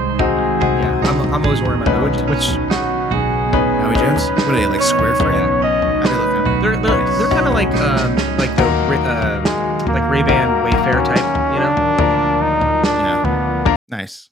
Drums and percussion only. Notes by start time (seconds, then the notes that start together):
0.19 kick, floor tom
0.62 kick
0.83 floor tom
1.04 snare
1.24 floor tom
1.44 kick
1.65 floor tom
1.86 kick, floor tom
2.48 floor tom
2.71 snare
3.12 floor tom
3.53 kick, floor tom
3.95 kick
4.16 floor tom
4.38 snare
4.57 floor tom
4.99 floor tom
5.20 floor tom
5.82 floor tom
6.05 snare
6.45 floor tom
6.88 kick, floor tom
7.31 kick
7.52 floor tom
7.75 snare
7.96 snare
8.18 snare
8.39 snare
8.58 kick, floor tom, crash
9.22 floor tom
9.45 snare
9.87 floor tom
10.29 kick, floor tom
10.72 kick
10.93 floor tom
11.16 snare
11.35 floor tom
11.77 floor tom
11.98 floor tom
12.61 floor tom
12.84 snare
13.25 floor tom
13.66 kick, floor tom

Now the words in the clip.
Um, yeah, I'm I'm always wearing my Maui which, Jims. which Maui Jims? What are they like square frame? Yeah. How they looking? they're they're, Nice. they're kind of like um like the um like Ray Ban Wayfarer type, you know? Yeah, nice.